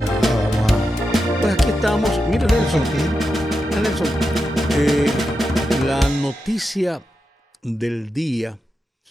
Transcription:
0.00 0.17 A1 medium
0.00 0.20 C4 medium
0.00 0.23 D#4 medium
0.00 0.24 A4 medium
0.00 0.21 C5 loud
0.07 0.16 A3 medium
0.07 0.16 C4 medium
0.07 0.16 D#4 medium
0.07 0.17 F4 medium
0.07 0.17 G4 medium
0.07 ride medium
0.23 0.48 A#1 medium
0.23 0.53 A3 medium
0.23 0.53 C4 medium
0.23 0.66 D#4 medium
0.23 0.53 D#4 medium
0.23 0.53 F4 medium
0.23 0.66 A4 medium
0.23 0.71 C5 loud
0.23 0.53 D5 medium
0.23 snare loud
0.23 ride medium
0.52 0.66 C2 loud
0.52 snare soft
0.52 ride medium
0.68 1.07 A#1 loud
0.68 1.39 A#2 medium
0.68 0.84 D4 medium
0.68 0.99 D4 medium
0.68 0.99 F4 medium
0.68 0.84 F4 medium
0.68 0.96 A#4 loud
0.68 0.84 A#4 medium
0.68 kick loud
0.68 ride medium
0.97 1.57 F3 medium
0.97 1.58 A#3 medium
0.97 1.10 D4 medium
0.97 1.58 D4 medium
0.97 1.11 F4 medium
0.97 2.30 F4 medium
0.97 1.11 G#4 medium
0.97 2.31 A#4 medium
0.97 2.30 D5 loud
0.97 ride medium
1.14 1.52 F2 medium
1.14 snare loud
1.14 ride medium
1.28 1.47 D4 medium
1.28 1.47 F4 medium
1.28 1.48 C5 medium
1.42 ride medium
1.58 1.98 D2 medium
1.58 1.84 F3 medium
1.58 1.85 A#3 soft
1.58 1.73 D4 medium
1.58 1.85 D4 medium
1.58 1.74 F4 medium
1.58 1.74 G4 medium
1.58 kick loud
1.58 snare soft
1.58 ride medium
1.87 1.96 D4 medium
1.87 1.96 F4 medium
1.87 1.96 A#4 loud
1.87 2.03 A#5 medium
1.87 ride medium
2.02 2.29 A#1 medium
2.02 2.32 D4 medium
2.02 2.33 F4 medium
2.02 2.33 G#4 loud
2.02 2.30 G5 medium
2.02 snare medium
2.32 2.47 D2 loud
2.32 2.48 F5 medium
2.32 mid tom loud
2.41 floor tom loud
2.45 6.04 D#2 medium
2.45 6.02 G3 medium
2.45 6.03 A#3 medium
2.45 kick loud
2.45 crash loud
2.49 6.04 D#3 medium
2.49 6.05 G3 medium
2.49 6.05 A#3 medium
2.49 6.04 D#4 medium
2.49 6.05 G4 medium
2.49 6.05 A#4 medium
2.78 floor tom soft
2.84 snare soft
2.90 floor tom soft
2.98 snare medium
3.09 floor tom medium
3.20 snare medium
3.27 floor tom medium
3.34 snare medium
3.40 floor tom medium
3.51 snare medium
3.62 floor tom medium
3.71 snare medium
3.77 floor tom medium
3.84 snare medium
3.93 floor tom medium
4.04 snare medium
4.14 floor tom medium
4.21 snare medium
4.27 floor tom medium
4.35 snare medium
4.46 floor tom medium
4.56 snare medium
4.63 floor tom medium
4.70 snare medium
4.76 floor tom medium
4.87 snare medium
4.98 floor tom medium
5.06 snare medium
5.13 floor tom medium
5.18 snare medium
5.28 floor tom medium
5.39 snare medium
5.50 floor tom medium
5.56 snare medium
5.62 floor tom medium
5.71 snare loud
5.81 floor tom loud
6.02 kick loud
6.02 crash loud

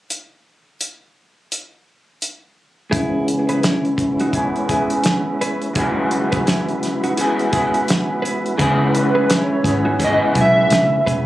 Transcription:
0.10 closed hi-hat soft
0.81 closed hi-hat soft
1.52 closed hi-hat soft
2.22 closed hi-hat soft
2.90 4.34 C#3 medium
2.90 4.34 E3 medium
2.90 5.71 G#3 medium
2.90 5.71 C#4 medium
2.90 3.26 E4 medium
2.90 5.72 E4 medium
2.90 3.26 G#4 medium
2.90 kick medium
2.90 closed hi-hat medium
2.94 4.35 B3 medium
2.94 4.36 C#4 medium
2.94 4.37 G#4 medium
2.94 5.73 B4 medium
3.28 closed hi-hat medium
3.49 3.62 G#4 soft
3.49 3.63 B4 medium
3.49 closed hi-hat soft
3.63 3.84 E4 soft
3.63 3.84 G#4 medium
3.63 snare medium
3.63 closed hi-hat medium
3.85 closed hi-hat soft
3.98 kick medium
3.98 closed hi-hat medium
4.20 4.34 D#4 soft
4.20 4.34 F#4 medium
4.20 closed hi-hat soft
4.33 4.70 E3 medium
4.33 4.70 B3 medium
4.33 4.69 C#4 medium
4.33 4.69 E4 medium
4.33 4.68 G#4 medium
4.33 kick medium
4.33 closed hi-hat medium
4.37 4.67 G#4 medium
4.56 closed hi-hat soft
4.68 5.77 B3 soft
4.68 5.78 C#4 soft
4.68 4.91 E4 soft
4.68 5.76 G#4 medium
4.68 4.90 G#4 medium
4.68 kick medium
4.68 closed hi-hat medium
4.90 closed hi-hat soft
5.04 snare medium
5.04 closed hi-hat medium
5.41 5.61 G#4 medium
5.41 5.61 B4 medium
5.41 closed hi-hat medium
5.62 closed hi-hat soft
5.73 7.16 F#2 medium
5.73 7.17 C#3 medium
5.73 7.17 E3 medium
5.73 8.54 G#3 medium
5.73 7.19 B3 medium
5.73 8.55 E4 medium
5.73 6.10 E4 medium
5.73 8.56 F#4 medium
5.73 6.10 G#4 medium
5.73 kick medium
5.73 closed hi-hat medium
5.78 7.20 C#4 medium
5.78 7.20 G#4 medium
5.78 8.56 B4 medium
6.11 closed hi-hat medium
6.32 6.45 G#4 soft
6.32 6.46 B4 medium
6.32 kick medium
6.32 closed hi-hat soft
6.46 6.67 E4 soft
6.46 6.67 G#4 medium
6.46 snare loud
6.46 closed hi-hat medium
6.69 closed hi-hat soft
6.83 snare soft
6.83 closed hi-hat medium
7.04 7.17 D#4 soft
7.04 7.17 F#4 medium
7.04 closed hi-hat soft
7.17 7.53 E3 medium
7.17 7.54 B3 medium
7.17 7.53 C#4 medium
7.17 7.51 E4 medium
7.17 7.50 G#4 medium
7.17 7.52 G#4 medium
7.17 closed hi-hat medium
7.39 closed hi-hat soft
7.52 8.59 B3 soft
7.52 8.59 C#4 soft
7.52 7.73 E4 soft
7.52 7.73 G#4 medium
7.52 8.60 G#4 medium
7.52 kick medium
7.52 closed hi-hat medium
7.56 8.59 E3 soft
7.74 closed hi-hat soft
7.88 snare medium
7.88 closed hi-hat medium
8.22 8.44 G#4 medium
8.22 8.43 B4 medium
8.22 closed hi-hat medium
8.46 closed hi-hat soft
8.57 9.61 C#2 loud
8.57 9.65 C#3 medium
8.57 10.00 E3 medium
8.57 9.93 G#3 medium
8.57 9.68 B3 medium
8.57 9.93 C#4 medium
8.57 9.66 C#4 medium
8.57 9.93 E4 medium
8.57 8.93 E4 medium
8.57 8.92 G#4 medium
8.57 9.64 G#4 medium
8.57 9.94 B4 medium
8.57 kick loud
8.57 closed hi-hat medium
8.95 9.35 B4 medium
8.95 closed hi-hat medium
9.15 9.28 G#4 medium
9.15 9.29 B4 medium
9.29 9.50 E4 medium
9.29 9.50 G#4 medium
9.29 snare loud
9.29 closed hi-hat medium
9.34 10.03 C#5 loud
9.64 10.21 G#1 medium
9.64 10.01 C#4 soft
9.64 10.00 G#4 soft
9.64 kick medium
9.64 snare soft
9.64 closed hi-hat medium
9.68 10.01 B3 soft
9.85 10.00 D#4 medium
9.85 9.99 F#4 medium
9.99 11.26 C#3 medium
9.99 11.26 E3 medium
9.99 11.01 G#3 medium
9.99 11.26 B3 medium
9.99 11.01 C#4 medium
9.99 10.34 E4 medium
9.99 11.02 E4 medium
9.99 10.34 G#4 medium
9.99 11.02 B4 medium
9.99 kick medium
9.99 closed hi-hat medium
10.03 11.26 C#4 medium
10.03 11.26 G#4 medium
10.03 10.18 D#5 loud
10.35 10.64 B1 medium
10.35 10.57 E4 medium
10.35 10.56 G#4 medium
10.35 kick medium
10.35 closed hi-hat medium
10.40 11.05 E5 loud
10.70 11.00 C#2 medium
10.70 snare loud
10.70 closed hi-hat medium
11.05 11.26 E1 medium
11.05 11.26 G#3 medium
11.05 11.26 C#4 medium
11.05 11.26 E4 medium
11.05 11.26 G#4 medium
11.05 11.26 B4 medium
11.05 kick medium
11.05 closed hi-hat medium

